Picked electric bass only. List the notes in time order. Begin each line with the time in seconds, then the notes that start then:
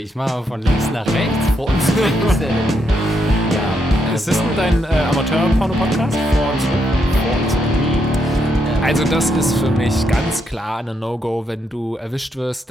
0.67 D1
0.88 muted picked electric bass stroke
1.08 A1
1.29 D1
1.49 muted picked electric bass stroke
1.69 F1
1.88 C2
2.09 A1
2.29 D1
2.49 D1
2.69 D1
2.90 G#1
3.30 A1
3.49 D1
3.69 F1
3.91 D1
4.10 muted picked electric bass stroke
4.31 A1
4.51 D1
4.72 muted picked electric bass stroke
4.92 F1
5.12 C2
5.32 A1
5.52 D1
5.73 D1
5.94 D1
6.13 D2
6.53 C2
6.93 F1
7.13 D1
10.13 D1